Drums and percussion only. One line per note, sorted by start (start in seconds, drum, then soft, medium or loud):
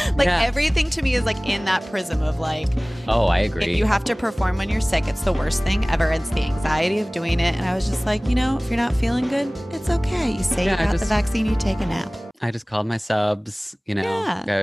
0.05 kick loud
0.05 closed hi-hat medium
0.18 cross-stick loud
0.18 snare loud
0.36 closed hi-hat medium
0.53 closed hi-hat medium
0.69 kick medium
0.69 closed hi-hat medium
0.85 closed hi-hat medium
1.03 kick medium
1.03 closed hi-hat soft
1.16 closed hi-hat medium
1.34 closed hi-hat soft
1.48 cross-stick loud
1.48 snare loud
1.67 closed hi-hat medium
1.81 closed hi-hat medium
1.98 closed hi-hat medium
2.13 kick loud
2.13 closed hi-hat medium
2.31 closed hi-hat medium
2.45 closed hi-hat medium
2.63 kick loud
2.63 closed hi-hat medium
2.77 cross-stick loud
2.77 snare loud
2.95 closed hi-hat medium
3.11 closed hi-hat medium
3.27 kick medium
3.27 closed hi-hat medium
3.43 closed hi-hat medium
3.61 closed hi-hat soft
3.74 kick medium
3.74 closed hi-hat medium
3.92 closed hi-hat soft
4.06 cross-stick loud
4.06 snare loud
4.25 closed hi-hat medium
4.38 kick medium
4.38 closed hi-hat medium
4.56 closed hi-hat medium
4.71 kick loud
4.71 closed hi-hat medium
4.89 closed hi-hat medium
5.03 closed hi-hat medium
5.22 closed hi-hat medium
5.35 cross-stick loud
5.35 snare loud
5.53 closed hi-hat medium
5.68 kick loud
5.68 closed hi-hat medium
5.85 closed hi-hat medium
6.00 kick medium
6.00 closed hi-hat medium
6.19 closed hi-hat medium
6.32 kick loud
6.32 closed hi-hat medium
6.50 closed hi-hat medium
6.64 cross-stick loud
6.64 snare loud
6.83 closed hi-hat medium
6.97 closed hi-hat medium
7.15 closed hi-hat medium
7.29 kick loud
7.29 closed hi-hat medium
7.47 closed hi-hat medium
7.61 closed hi-hat medium
7.79 closed hi-hat medium
7.93 cross-stick loud
7.93 snare loud
8.11 closed hi-hat medium
8.26 kick loud
8.26 closed hi-hat medium
8.43 closed hi-hat medium
8.59 closed hi-hat medium
8.77 closed hi-hat soft
8.90 kick medium
8.90 closed hi-hat medium
9.08 closed hi-hat soft
9.22 cross-stick loud
9.22 snare loud
9.41 closed hi-hat medium
9.55 closed hi-hat medium
9.73 closed hi-hat medium
9.87 kick loud
9.87 closed hi-hat medium
10.05 closed hi-hat medium
10.19 closed hi-hat medium
10.38 closed hi-hat medium
10.51 cross-stick loud
10.51 snare loud
10.69 closed hi-hat medium
10.84 kick loud
10.84 closed hi-hat medium
11.01 closed hi-hat medium
11.16 kick medium
11.16 closed hi-hat medium
11.35 closed hi-hat medium
11.48 kick loud
11.48 closed hi-hat medium
11.66 closed hi-hat medium
11.80 cross-stick loud
11.80 snare loud
11.99 closed hi-hat medium
12.13 closed hi-hat medium